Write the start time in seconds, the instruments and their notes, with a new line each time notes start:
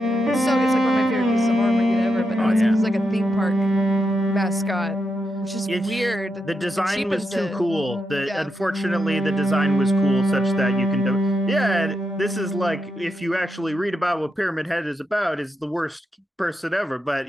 Already playing: duduk G3, cello A#3
0.27 cello D4
0.34 cello C4
1.10 cello B3
1.29 cello A#3
2.19 cello A#3
2.32 cello A3
2.82 cello G3
8.61 duduk G3, cello G3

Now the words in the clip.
it's so it's like one of my favorite pieces of horror movie ever but no, Oh, it's yeah. like he's like a theme park mascot which is It's- weird The design was too it. cool. The Yeah. unfortunately the design was cool such that you can do Yeah, this is like if you actually read about what Pyramid Head is about is the worst person ever, but